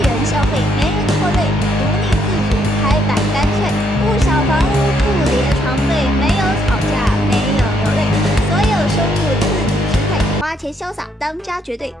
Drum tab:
CC |x---x---x---x---|x---x---x---x---|x---x---x---x---|x---x---x---x---|
RD |----------------|----------------|----------------|----------------|
SD |--------o-------|--------o-------|--------o-------|--------o-----oo|
BD |o--o--o---o-----|o--o--o---o-----|o--o--o---o-----|o--o--o---o-----|

CC |----------------|
RD |x-x-x-x-x-x-x-x-|
SD |--------o-------|
BD |o-o---------o-o-|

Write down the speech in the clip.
一人消费，没人拖累。独立自主，拍板干脆，不扫房屋，不叠床被，没有吵架，没有流泪，所有收入自己支配，花钱潇洒，当家绝对。